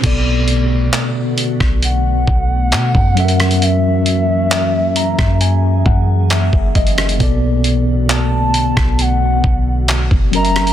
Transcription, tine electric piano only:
\new Staff \with { instrumentName = "Tine electric piano" } { \time 4/4 \key b \phrygian \tempo 4 = 67 << { r1 | r4. ais''8 aes''8 fis''8 e''8 ees''8 | r1 | } \\ { <b, b a' d''>2.~ <b, b a' d''>8 <fis cis' a' ais' e''>8~ | <fis cis' a' ais' e''>2.~ <fis cis' a' ais' e''>8 r8 | <b, b a' d''>2.~ <b, b a' d''>8 <fis cis' ais' ees'' e''>8 | } >> }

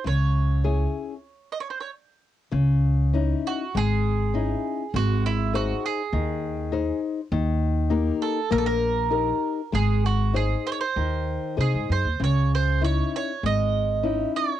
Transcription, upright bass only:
\new Staff \with { instrumentName = "Upright bass" } { \clef bass \time 4/4 \key cis \minor \tempo 4 = 99 cis,2 r2 | cis,2 gis,,2 | gis,,2 dis,2 | dis,2 ais,,2 |
gis,,2 dis,4 bis,16 gis,16 fis,16 dis,16 | cis,2 gis,,2 | }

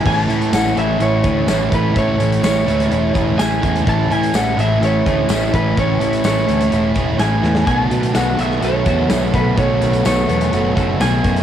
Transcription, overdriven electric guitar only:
\new Staff \with { instrumentName = "Overdriven electric guitar" } { \time 4/4 \key a \major \tempo 4 = 126 <a, e a cis' e'>8 <a cis' e'>8 <e a cis' e'>8 <a, e a cis' e'>8 <e a cis' e'>8 <a cis' e'>8 <a, e a cis' e'>8 <a cis' e'>8 | <a, e a cis' e'>8 <a cis' e'>8 <e a cis' e'>8 <a, e a cis' e'>8 <e a cis' e'>8 <a cis' e'>8 <a, e a cis' e'>8 <a cis' e'>8 | <a, e a cis' e'>8 <a cis' e'>8 <e a cis' e'>8 <a, e a cis' e'>8 <e a cis' e'>8 <a cis' e'>8 <a, e a cis' e'>8 <a cis' e'>8 | <a, e a cis' e'>8 <a cis' e'>8 <e a cis' e'>8 <a, e a cis' e'>8 <e a cis' e'>8 <a cis' e'>8 <a, e a cis' e'>8 <a cis' e'>8 |
<b, dis a b fis'>8 <a b fis'>8 <dis a b fis'>8 <b, dis a b fis'>8 <dis a b fis'>8 <a b fis'>8 <b, dis a b fis'>8 <a b fis'>8 | <b, dis a b fis'>8 <a b fis'>8 <dis a b fis'>8 <b, dis a b fis'>8 <dis a b fis'>8 <a b fis'>8 <b, dis a b fis'>8 <a b fis'>8 | }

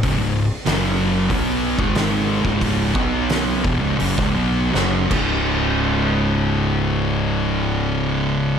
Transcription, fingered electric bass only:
\new Staff \with { instrumentName = "Fingered electric bass" } { \clef bass \time 4/4 \key b \dorian \tempo 4 = 84 cis,,16 cis,,8 r16 fis,,4 b,,8. gis,,4 cis,,16~ | cis,,8 b,,4 e,,16 cis,,16 fis,,16 cis,,16 b,,8 fis,,8 cis,,8~ | cis,,1 | }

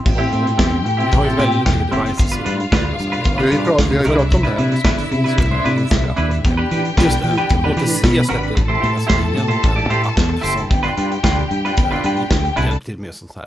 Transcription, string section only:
\new Staff \with { instrumentName = "String section" } { \time 4/4 \key a \minor \tempo 4 = 113 <g' g''>1 | <f' f''>2.~ <f' f''>8 <e' e''>8~ | <e' e''>1 | <g' g''>2~ <g' g''>8 <b' b''>4. |
<a' a''>1 | <g' g''>2.~ <g' g''>8 <a' a''>8 | }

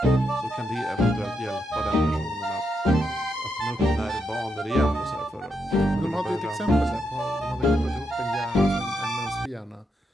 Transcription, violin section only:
\new Staff \with { instrumentName = "Violin section" } { \time 4/4 \key g \minor \tempo 4 = 127 a''2 aes''2 | bes''2 c'''2 | g''2 a''4. r8 | bes''2 a''2 |
aes''4 bes''4 d'''2 | }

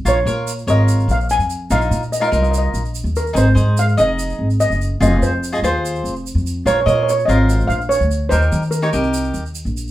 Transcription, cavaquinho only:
\new Staff \with { instrumentName = "Cavaquinho" } { \time 4/4 \key bes \dorian \tempo 4 = 145 <f' bes' des''>16 r16 <f' bes' des''>8 r8 <f' bes' des''>4~ <f' bes' des''>16 r4 r16 | <ees' f' bes'>8. r8 <ees' f' bes'>16 <ees' f' bes'>4~ <ees' f' bes'>16 r4 r16 | <ees' aes' c''>16 r16 <ees' aes' c''>8 r8 <ees' aes' ees''>4~ <ees' aes' ees''>16 r4 r16 | <f' aes' c''>8. r8 <f' aes' ees''>16 <f' aes' c''>4~ <f' aes' c''>16 r4 r16 |
<f' bes' des''>16 r16 <f' bes' ees''>8 r8 <f' bes' c''>4~ <f' bes' c''>16 r4 r16 | <ees' g' bes'>8. r8 <ees' g' des''>16 <ees' g' bes'>4~ <ees' g' bes'>16 r4 r16 | }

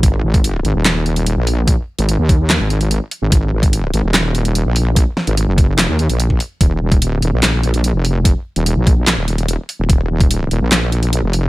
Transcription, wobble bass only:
\new Staff \with { instrumentName = "Wobble bass" } { \clef bass \time 4/4 \key aes \dorian \tempo 4 = 146 aes,,8 aes,,4 aes,,16 ees,,4. bes,,8.~ | bes,,16 r8 aes,,8 ees,4 aes,,4 r8 aes,,16 | aes,,8 aes,,4 aes,,16 ees,,4. bes,,8.~ | bes,,16 r8 aes,,8 ges,,4 ees,8 bes,,8. r8 |
ees,,8 ees,,4 ees,,16 bes,,4. f,,8.~ | f,,16 r8 ees,,8 bes,,4 ees,,4 r8 ees,,16 | ees,,8 ees,,4 ees,,16 bes,,4. f,,8. | }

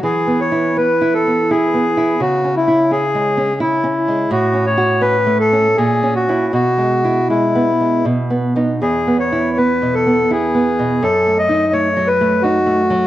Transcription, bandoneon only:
\new Staff \with { instrumentName = "Bandoneon" } { \time 3/4 \key e \major \tempo 4 = 83 gis'8 cis''8 b'8 a'8 gis'4 | fis'8 e'8 gis'4 e'4 | fis'8 cis''8 b'8 a'8 gis'8 fis'8 | fis'4 e'4 r4 |
gis'8 cis''8 b'8 a'8 gis'4 | a'8 dis''8 cis''8 b'8 fis'4 | }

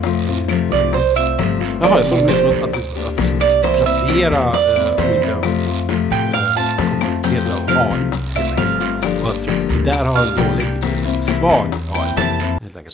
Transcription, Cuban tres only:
\new Staff \with { instrumentName = "Cuban tres" } { \time 4/4 \key f \major \tempo 4 = 134 r4. d''8 c''8 e''4. | d''4 c''8 r2 d''8 | c''8 e''4. d''4 c''8 r8 | r4. g''8 f''8 a''4. |
g''4 f''8 r4 e''8 f''4~ | f''8 r2 f''8 g''4~ | g''8 r2 g''8 a''4 | }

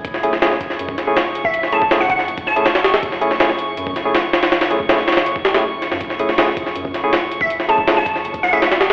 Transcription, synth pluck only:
\new Staff \with { instrumentName = "Synth pluck" } { \time 4/4 \key fis \minor \tempo 4 = 161 r2. r8. e''16~ | e''16 r16 a''8 r16 fis''16 fis''16 r8. a''4. | r1 | r1 |
r2. r8. e''16~ | e''16 r16 a''8 r16 a''8 r8. fis''16 e''8. r8 | }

